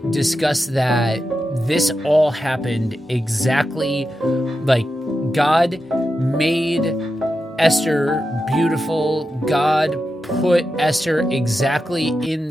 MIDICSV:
0, 0, Header, 1, 2, 480
1, 0, Start_track
1, 0, Tempo, 854701
1, 981, Time_signature, 3, 2, 24, 8
1, 981, Tempo, 825309
1, 2421, Tempo, 849858
1, 3861, Tempo, 883652
1, 5781, Tempo, 851064
1, 6882, End_track
2, 0, Start_track
2, 0, Title_t, "Felt piano"
2, 0, Program_c, 0, 0
2, 0, Control_c, 0, 64, 127
2, 0, Note_on_c, 0, 40, 50
2, 0, Note_on_c, 0, 67, 44
2, 0, Note_on_c, 0, 71, 59
2, 17, Note_on_c, 0, 52, 38
2, 20, Note_on_c, 0, 55, 36
2, 20, Note_on_c, 0, 64, 45
2, 405, Note_off_c, 0, 52, 0
2, 407, Note_off_c, 0, 55, 0
2, 408, Note_off_c, 0, 64, 0
2, 485, Note_off_c, 0, 67, 0
2, 502, Note_on_c, 0, 74, 77
2, 504, Note_on_c, 0, 54, 41
2, 507, Note_on_c, 0, 55, 35
2, 509, Note_on_c, 0, 64, 45
2, 531, Note_off_c, 0, 71, 0
2, 731, Note_on_c, 0, 73, 72
2, 749, Note_off_c, 0, 74, 0
2, 885, Note_off_c, 0, 54, 0
2, 887, Note_off_c, 0, 55, 0
2, 888, Note_off_c, 0, 64, 0
2, 958, Note_off_c, 0, 73, 0
2, 962, Note_off_c, 0, 40, 0
2, 963, Note_on_c, 0, 71, 65
2, 975, Note_on_c, 0, 62, 45
2, 983, Note_on_c, 0, 43, 58
2, 988, Control_c, 0, 64, 0
2, 1102, Control_c, 0, 64, 127
2, 1458, Note_off_c, 0, 62, 0
2, 1460, Note_on_c, 0, 55, 45
2, 1462, Note_on_c, 0, 59, 38
2, 1466, Note_on_c, 0, 62, 46
2, 1664, Note_off_c, 0, 71, 0
2, 1842, Note_off_c, 0, 55, 0
2, 1843, Note_off_c, 0, 59, 0
2, 1846, Note_off_c, 0, 62, 0
2, 1939, Note_on_c, 0, 55, 45
2, 1940, Note_on_c, 0, 59, 40
2, 1941, Note_on_c, 0, 62, 50
2, 2176, Note_on_c, 0, 73, 70
2, 2325, Note_off_c, 0, 55, 0
2, 2325, Note_off_c, 0, 59, 0
2, 2326, Note_off_c, 0, 62, 0
2, 2398, Note_off_c, 0, 43, 0
2, 2411, Note_on_c, 0, 72, 73
2, 2423, Note_on_c, 0, 64, 52
2, 2426, Note_off_c, 0, 73, 0
2, 2426, Note_on_c, 0, 48, 66
2, 2427, Control_c, 0, 64, 0
2, 2540, Control_c, 0, 64, 127
2, 2895, Note_off_c, 0, 64, 0
2, 2898, Note_on_c, 0, 55, 46
2, 2902, Note_on_c, 0, 60, 41
2, 2903, Note_on_c, 0, 64, 50
2, 3285, Note_off_c, 0, 55, 0
2, 3287, Note_off_c, 0, 60, 0
2, 3288, Note_off_c, 0, 64, 0
2, 3373, Note_on_c, 0, 76, 78
2, 3385, Note_on_c, 0, 55, 42
2, 3388, Note_on_c, 0, 60, 39
2, 3389, Note_on_c, 0, 64, 48
2, 3405, Note_off_c, 0, 72, 0
2, 3615, Note_on_c, 0, 74, 72
2, 3624, Note_off_c, 0, 76, 0
2, 3768, Note_off_c, 0, 55, 0
2, 3769, Note_off_c, 0, 60, 0
2, 3770, Note_off_c, 0, 64, 0
2, 3841, Note_off_c, 0, 48, 0
2, 3861, Note_on_c, 0, 73, 72
2, 3863, Note_on_c, 0, 45, 56
2, 3865, Note_off_c, 0, 74, 0
2, 3867, Control_c, 0, 64, 0
2, 3869, Note_on_c, 0, 64, 51
2, 3969, Control_c, 0, 64, 127
2, 4100, Note_off_c, 0, 73, 0
2, 4100, Note_on_c, 0, 76, 76
2, 4323, Note_off_c, 0, 64, 0
2, 4327, Note_on_c, 0, 57, 37
2, 4330, Note_on_c, 0, 61, 35
2, 4331, Note_on_c, 0, 64, 43
2, 4331, Note_on_c, 0, 78, 73
2, 4340, Note_off_c, 0, 76, 0
2, 4568, Note_on_c, 0, 79, 74
2, 4577, Note_off_c, 0, 78, 0
2, 4715, Note_off_c, 0, 57, 0
2, 4717, Note_off_c, 0, 61, 0
2, 4718, Note_off_c, 0, 64, 0
2, 4796, Note_off_c, 0, 79, 0
2, 4811, Note_on_c, 0, 81, 74
2, 4816, Note_on_c, 0, 57, 36
2, 4817, Note_on_c, 0, 61, 34
2, 4821, Note_on_c, 0, 64, 40
2, 5065, Note_off_c, 0, 81, 0
2, 5065, Note_on_c, 0, 69, 61
2, 5206, Note_off_c, 0, 57, 0
2, 5207, Note_off_c, 0, 61, 0
2, 5209, Note_off_c, 0, 64, 0
2, 5282, Note_off_c, 0, 45, 0
2, 5296, Note_on_c, 0, 43, 52
2, 5301, Note_on_c, 0, 71, 67
2, 5309, Note_on_c, 0, 66, 49
2, 5310, Control_c, 0, 64, 0
2, 5313, Note_off_c, 0, 69, 0
2, 5413, Control_c, 0, 64, 127
2, 5545, Note_on_c, 0, 73, 67
2, 5550, Note_off_c, 0, 71, 0
2, 5773, Note_on_c, 0, 74, 69
2, 5782, Note_on_c, 0, 55, 37
2, 5783, Note_on_c, 0, 54, 43
2, 5786, Note_on_c, 0, 59, 47
2, 5790, Note_off_c, 0, 73, 0
2, 6005, Note_off_c, 0, 74, 0
2, 6007, Note_off_c, 0, 66, 0
2, 6024, Note_on_c, 0, 71, 66
2, 6173, Note_off_c, 0, 54, 0
2, 6173, Note_off_c, 0, 55, 0
2, 6175, Note_off_c, 0, 59, 0
2, 6269, Note_on_c, 0, 54, 42
2, 6271, Note_on_c, 0, 55, 37
2, 6274, Note_on_c, 0, 73, 68
2, 6275, Note_on_c, 0, 59, 47
2, 6277, Note_off_c, 0, 71, 0
2, 6496, Note_off_c, 0, 73, 0
2, 6510, Note_on_c, 0, 74, 71
2, 6650, Note_off_c, 0, 54, 0
2, 6651, Note_off_c, 0, 55, 0
2, 6653, Note_off_c, 0, 59, 0
2, 6720, Note_off_c, 0, 43, 0
2, 6744, Note_on_c, 0, 47, 59
2, 6752, Note_off_c, 0, 74, 0
2, 6754, Control_c, 0, 64, 0
2, 6764, Note_on_c, 0, 62, 45
2, 6766, Note_on_c, 0, 71, 63
2, 6836, Control_c, 0, 64, 127
2, 6882, Note_off_c, 0, 47, 0
2, 6882, Note_off_c, 0, 62, 0
2, 6882, Note_off_c, 0, 71, 0
2, 6882, End_track
0, 0, End_of_file